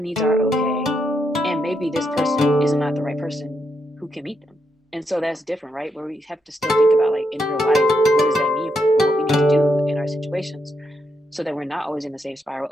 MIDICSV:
0, 0, Header, 1, 2, 480
1, 0, Start_track
1, 0, Tempo, 500000
1, 11929, End_track
2, 0, Start_track
2, 0, Title_t, "Guzheng"
2, 0, Program_c, 0, 107
2, 153, Note_on_c, 0, 57, 47
2, 499, Note_on_c, 0, 60, 45
2, 822, Note_on_c, 0, 62, 53
2, 1296, Note_on_c, 0, 64, 55
2, 1876, Note_off_c, 0, 62, 0
2, 1880, Note_on_c, 0, 62, 49
2, 2083, Note_off_c, 0, 60, 0
2, 2087, Note_on_c, 0, 60, 50
2, 2288, Note_on_c, 0, 50, 39
2, 2311, Note_off_c, 0, 62, 0
2, 2315, Note_on_c, 0, 62, 52
2, 3346, Note_off_c, 0, 57, 0
2, 3800, Note_off_c, 0, 64, 0
2, 4971, Note_off_c, 0, 60, 0
2, 5002, Note_off_c, 0, 62, 0
2, 5050, Note_off_c, 0, 50, 0
2, 6360, Note_on_c, 0, 72, 55
2, 6429, Note_on_c, 0, 69, 76
2, 7100, Note_on_c, 0, 67, 64
2, 7287, Note_off_c, 0, 69, 0
2, 7291, Note_on_c, 0, 69, 61
2, 7436, Note_off_c, 0, 72, 0
2, 7440, Note_on_c, 0, 72, 74
2, 7575, Note_off_c, 0, 69, 0
2, 7579, Note_on_c, 0, 69, 72
2, 7727, Note_off_c, 0, 72, 0
2, 7731, Note_on_c, 0, 72, 75
2, 7862, Note_on_c, 0, 74, 74
2, 8013, Note_off_c, 0, 72, 0
2, 8017, Note_on_c, 0, 72, 68
2, 8403, Note_off_c, 0, 69, 0
2, 8407, Note_on_c, 0, 69, 64
2, 8632, Note_off_c, 0, 67, 0
2, 8636, Note_on_c, 0, 67, 69
2, 8920, Note_on_c, 0, 50, 49
2, 8961, Note_on_c, 0, 62, 68
2, 9634, Note_off_c, 0, 74, 0
2, 9919, Note_off_c, 0, 72, 0
2, 10514, Note_off_c, 0, 69, 0
2, 10897, Note_off_c, 0, 67, 0
2, 11648, Note_off_c, 0, 62, 0
2, 11885, Note_off_c, 0, 50, 0
2, 11929, End_track
0, 0, End_of_file